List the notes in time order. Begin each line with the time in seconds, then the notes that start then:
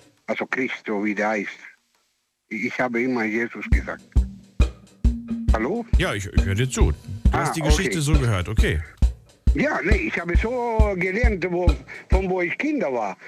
0.01 closed hi-hat
0.17 low conga
0.45 high conga
0.62 low conga
1.51 high conga
1.77 high conga
1.95 low conga
2.83 high conga
3.28 high conga
3.54 high conga
3.72 kick, closed hi-hat, low conga
3.99 closed hi-hat
4.16 kick, closed hi-hat, low conga
4.43 closed hi-hat
4.60 kick, cross-stick, closed hi-hat
4.87 closed hi-hat
5.04 kick, closed hi-hat, high conga
5.30 closed hi-hat, high conga
5.48 kick, closed hi-hat, low conga
5.75 closed hi-hat
5.93 kick, closed hi-hat
6.20 closed hi-hat
6.37 kick, cross-stick, closed hi-hat, high conga
6.64 closed hi-hat
6.81 kick, open hi-hat
7.25 kick, closed hi-hat, low conga
7.52 closed hi-hat
7.69 kick, closed hi-hat
8.13 kick, cross-stick, closed hi-hat
8.40 closed hi-hat
8.58 kick, cross-stick, closed hi-hat
8.85 closed hi-hat
9.02 kick, closed hi-hat
9.29 closed hi-hat
9.47 kick, closed hi-hat
9.73 closed hi-hat
9.91 kick, cross-stick, closed hi-hat
10.18 closed hi-hat
10.35 kick, open hi-hat
10.79 kick, closed hi-hat
11.06 closed hi-hat
11.24 kick, closed hi-hat
11.67 kick, cross-stick, closed hi-hat
11.94 closed hi-hat
12.12 kick, cross-stick, closed hi-hat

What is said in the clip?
Also Christo, wie der heißt. Ich habe immer Jesus gesagt. Hallo? Ja, ich, ich höre dir zu. Du Ah, hast die Geschichte okay. so gehört, okay. Ja, nee, ich habe so gelernt, wo, von wo ich Kinder war.